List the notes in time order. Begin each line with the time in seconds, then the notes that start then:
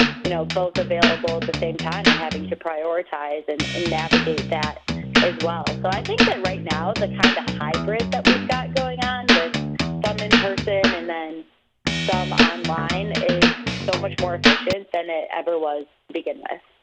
Already playing: D2
0.00 snare
0.25 E2, kick, closed hi-hat
0.50 closed hi-hat
0.76 C2, kick, snare, closed hi-hat
1.02 snare, closed hi-hat
1.27 C2, kick, closed hi-hat
1.42 snare
1.54 D2, kick, closed hi-hat
1.79 E2, closed hi-hat
1.92 closed hi-hat
2.05 snare, closed hi-hat
2.31 F#2, kick, closed hi-hat
3.60 C2, kick, closed hi-hat, crash
3.86 D2, kick, closed hi-hat
3.98 closed hi-hat
4.11 E2, snare, closed hi-hat
4.38 C2, kick, closed hi-hat
4.63 kick, closed hi-hat
4.88 E2, kick, closed hi-hat
5.02 C2
5.15 snare, closed hi-hat
5.40 B1, closed hi-hat
5.67 C2, kick, closed hi-hat
5.92 G1, kick, closed hi-hat
6.05 closed hi-hat
6.18 snare, closed hi-hat
6.45 A1, kick, closed hi-hat
6.70 B1, kick, closed hi-hat
6.96 C2, kick, closed hi-hat
7.23 snare, closed hi-hat
7.47 B1, kick, closed hi-hat
7.61 D2
7.74 E2, kick, closed hi-hat
8.00 F#2, kick, closed hi-hat
8.12 closed hi-hat
8.25 G2, snare, closed hi-hat
8.51 E2, kick, closed hi-hat
8.77 kick, closed hi-hat
9.02 G2, kick, closed hi-hat
9.29 snare, closed hi-hat
9.54 D2, closed hi-hat
9.79 E2, kick, closed hi-hat
10.05 B1, kick, closed hi-hat
10.18 closed hi-hat
10.31 snare, closed hi-hat
10.58 G1, kick, closed hi-hat
10.83 kick, snare
11.87 E2, kick, closed hi-hat, crash
12.12 D2, kick, closed hi-hat
12.38 snare, closed hi-hat
12.64 E2, closed hi-hat
12.78 D2
12.90 E2, kick, closed hi-hat
13.15 snare, closed hi-hat
13.29 E2, snare
13.42 snare, closed hi-hat
13.66 B1, kick, open hi-hat
13.80 F#1
13.93 G1, closed hi-hat
14.18 G1, kick, closed hi-hat
14.44 snare, closed hi-hat